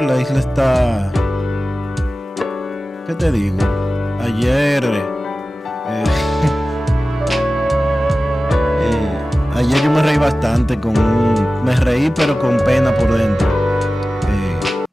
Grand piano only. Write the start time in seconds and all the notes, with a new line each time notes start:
Already playing: D3 D4 E4 F#4 A4 C5 D5
1.14 G3 D4 F#4 A4
1.18 B4
2.36 G3 D4 F#4 A4
2.40 C#5
3.58 G3 D4 F#4 A4
3.63 B4
4.82 F#3 G3 D4 A4
4.86 C#5
4.92 D5
5.24 G5 B5
5.65 F#5 A5
5.86 D5 F#5
6.04 D3 E4 F#4 D5
6.08 C#5
7.27 E3 A3 E4 F#4
7.31 C#5
7.38 C#5
8.49 D3 E4 F#4 D5
8.53 C#5
9.72 D3 E4 F#4 C#5 D5
10.95 G3 D4 F#4 A4
10.99 A#4
11.05 B4
12.17 G3 D4 F#4 A4 C#5
13.39 G3 D4 F#4 A4 A#4
13.50 B4
14.61 G3 D4 F#4 A4
14.65 B4